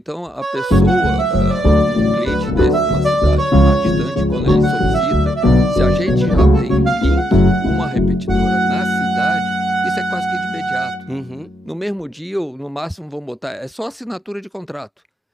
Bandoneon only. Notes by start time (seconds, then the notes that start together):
0.41 C#5
0.56 B4
0.71 C#5
0.87 F#5
1.19 E5
1.50 D5
2.25 B4
2.43 A4
2.57 B4
2.74 E5
3.05 D5
3.38 C#5
4.16 C#5
4.32 B4
4.47 C#5
4.63 F#5
4.94 E5
5.26 D5
5.36 E5
5.42 D5
6.06 C#5
6.21 B4
6.29 D5
6.37 C#5
6.54 A4
6.70 C#5
6.86 F5
7.17 F#5
8.29 F#5